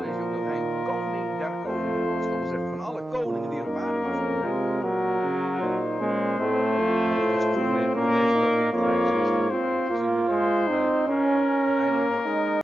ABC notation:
X:1
M:4/4
L:1/8
Q:1/4=76
K:Bbm
V:1 name="Trumpet"
B4 c3 z | B4 B2 c2- | c4 B2 d2 | c z c2 B4 |]
V:2 name="Flugelhorn"
F4 F3 z | F E D F G2 E D | C F3 D E F F | F F2 E D3 E |]
V:3 name="Trombone" clef=bass
F, E, F, F, =A, A, F, E, | D, B,2 A, G,3 A, | =A,3 C B,2 B,2 | C B, A, C D z B, A, |]
V:4 name="Bass trombone" clef=bass
B,,3 z F,,3 z | B,, G,, F,, C, B,, D, B,, B,, | =A,, F,, A,, A,, B,,2 F,, _A,, | z8 |]